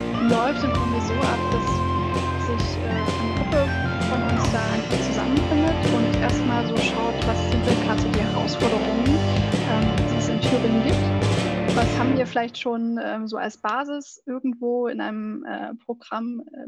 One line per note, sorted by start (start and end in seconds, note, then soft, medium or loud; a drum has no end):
0.00 0.11 A#1 medium
0.00 0.11 A#2 medium
0.00 0.13 F3 medium
0.00 0.12 A#3 loud
0.00 0.71 D4 medium
0.00 0.71 F4 medium
0.00 0.71 A#4 medium
0.12 0.27 A#1 medium
0.12 0.27 A#2 medium
0.12 0.29 F3 medium
0.12 0.28 A#3 medium
0.12 0.59 F5 loud
0.28 0.57 A#1 medium
0.28 0.58 A#2 medium
0.28 0.60 F3 medium
0.28 0.60 A#3 medium
0.28 snare loud
0.28 open hi-hat medium
0.59 0.73 E1 medium
0.59 0.74 A#2 medium
0.59 0.75 F3 medium
0.59 0.75 A#3 medium
0.59 0.77 D5 medium
0.75 1.03 F1 medium
0.75 1.05 F2 medium
0.75 1.05 C3 medium
0.75 1.06 F3 medium
0.75 0.90 C#4 medium
0.75 0.91 F#4 medium
0.75 0.90 A#4 medium
0.75 0.91 C5 medium
0.75 kick loud
0.75 open hi-hat soft
0.91 4.42 C4 medium
0.91 4.42 F4 medium
0.91 4.41 A4 medium
0.91 1.08 A4 medium
1.05 1.20 F1 medium
1.05 1.21 F2 medium
1.05 1.21 C3 medium
1.05 1.22 F3 loud
1.05 1.21 C5 medium
1.21 1.49 F1 medium
1.21 1.52 F2 medium
1.21 1.52 C3 loud
1.21 1.53 F3 loud
1.21 2.56 C5 loud
1.21 snare loud
1.21 open hi-hat medium
1.52 1.66 C2 medium
1.52 1.66 F2 medium
1.52 1.67 C3 medium
1.52 1.68 F3 medium
1.52 kick medium
1.67 1.95 F1 medium
1.67 1.96 F2 medium
1.67 1.97 C3 loud
1.67 1.98 F3 medium
1.67 kick medium
1.67 open hi-hat soft
1.97 2.12 F1 medium
1.97 2.12 F2 medium
1.97 2.12 C3 medium
1.97 2.14 F3 medium
2.13 2.41 F1 medium
2.13 2.43 F2 medium
2.13 2.44 C3 loud
2.13 2.45 F3 loud
2.13 snare loud
2.13 open hi-hat soft
2.44 2.58 F1 medium
2.44 2.59 F2 medium
2.44 2.59 C3 medium
2.44 2.60 F3 medium
2.60 2.88 F1 medium
2.60 2.90 F2 medium
2.60 2.90 C3 medium
2.60 2.91 F3 medium
2.60 kick loud
2.60 open hi-hat soft
2.90 3.04 F1 medium
2.90 3.05 F2 medium
2.90 3.06 C3 medium
2.90 3.06 F3 loud
2.90 3.51 C6 medium
3.06 3.34 F1 medium
3.06 3.36 F2 medium
3.06 3.37 C3 medium
3.06 3.37 F3 loud
3.06 snare loud
3.06 open hi-hat soft
3.37 3.51 C2 medium
3.37 3.52 F2 medium
3.37 3.52 C3 medium
3.37 3.53 F3 medium
3.37 kick medium
3.52 3.80 F1 medium
3.52 3.82 F2 medium
3.52 3.82 C3 medium
3.52 3.83 F3 medium
3.52 3.68 A5 loud
3.52 kick medium
3.52 open hi-hat soft
3.68 3.86 G5 medium
3.82 3.97 F1 medium
3.82 3.97 F2 medium
3.82 3.97 C3 medium
3.82 3.98 F3 medium
3.82 4.44 F5 loud
3.98 4.26 F1 loud
3.98 4.28 F2 medium
3.98 4.28 C3 medium
3.98 4.29 F3 medium
3.98 snare medium
4.14 high tom medium
4.29 4.43 F1 medium
4.29 4.44 F2 medium
4.29 4.44 C3 medium
4.29 4.44 F3 medium
4.29 mid tom medium
4.37 floor tom medium
4.44 4.73 D1 medium
4.44 4.74 D2 medium
4.44 4.74 D3 loud
4.44 8.10 D4 medium
4.44 8.09 F4 medium
4.44 8.09 A4 medium
4.44 kick loud
4.44 crash loud
4.44 crash medium
4.75 muted picked electric bass stroke soft
4.75 muted distorted electric guitar stroke medium
4.90 5.34 C2 medium
4.90 5.36 C3 loud
4.90 5.37 C4 loud
4.90 snare loud
4.90 crash medium
5.37 5.80 F1 loud
5.37 5.82 F2 medium
5.37 5.83 F3 medium
5.37 kick loud
5.37 crash medium
5.68 kick medium
5.83 6.26 D1 loud
5.83 6.27 D2 medium
5.83 6.28 D3 loud
5.83 snare loud
5.83 crash medium
6.14 kick medium
6.28 6.58 D1 loud
6.28 6.58 D2 medium
6.28 6.59 D3 loud
6.28 kick loud
6.28 crash medium
6.60 muted picked electric bass stroke soft
6.60 muted distorted electric guitar stroke medium
6.75 7.18 C2 medium
6.75 7.20 C3 loud
6.75 7.21 C4 loud
6.75 snare loud
6.75 crash medium
7.20 7.64 F1 loud
7.20 7.66 F2 loud
7.20 7.67 F3 loud
7.20 kick loud
7.20 crash medium
7.52 kick medium
7.62 snare soft
7.67 8.10 D1 loud
7.67 8.13 D2 medium
7.67 8.13 D3 loud
7.67 snare loud
7.67 crash medium
7.98 kick medium
8.13 8.42 D1 loud
8.13 8.43 D2 loud
8.13 8.44 D3 loud
8.13 11.78 F4 medium
8.13 11.78 A4 medium
8.13 11.78 D5 medium
8.13 kick loud
8.13 crash medium
8.44 muted picked electric bass stroke soft
8.44 muted distorted electric guitar stroke medium
8.59 9.02 C2 medium
8.59 9.06 C3 loud
8.59 9.06 C4 loud
8.59 snare loud
8.59 crash medium
9.06 9.34 G1 loud
9.06 9.36 G2 medium
9.06 9.36 G3 loud
9.06 kick medium
9.06 crash medium
9.36 9.51 G#1 medium
9.36 9.52 G#2 loud
9.36 9.52 G#3 loud
9.36 kick medium
9.51 9.94 D1 loud
9.51 9.97 D2 medium
9.51 9.98 D3 loud
9.51 snare loud
9.51 crash medium
9.82 kick medium
9.98 10.26 D1 loud
9.98 10.27 D2 loud
9.98 10.28 D3 loud
9.98 kick loud
9.98 crash medium
10.28 muted picked electric bass stroke soft
10.28 muted distorted electric guitar stroke medium
10.42 10.86 C2 medium
10.42 10.88 C3 medium
10.42 10.89 C4 loud
10.42 snare loud
10.42 crash medium
10.89 11.18 G1 medium
10.89 11.19 G2 medium
10.89 11.20 G3 medium
10.89 kick medium
10.89 snare medium
11.19 11.34 G#1 medium
11.19 11.35 G#2 medium
11.19 11.35 G#3 medium
11.19 snare medium
11.30 snare medium
11.35 11.78 D1 loud
11.35 11.80 D2 medium
11.35 11.81 D3 loud
11.35 snare medium
11.68 snare loud
11.76 snare loud
11.81 12.10 D1 medium
11.81 12.06 D2 medium
11.81 12.06 A2 medium
11.81 12.06 D3 medium
11.81 12.06 A3 loud
11.81 12.18 D4 medium
11.81 12.18 F4 medium
11.81 12.06 F4 loud
11.81 12.17 A4 medium
11.81 kick loud
11.81 crash medium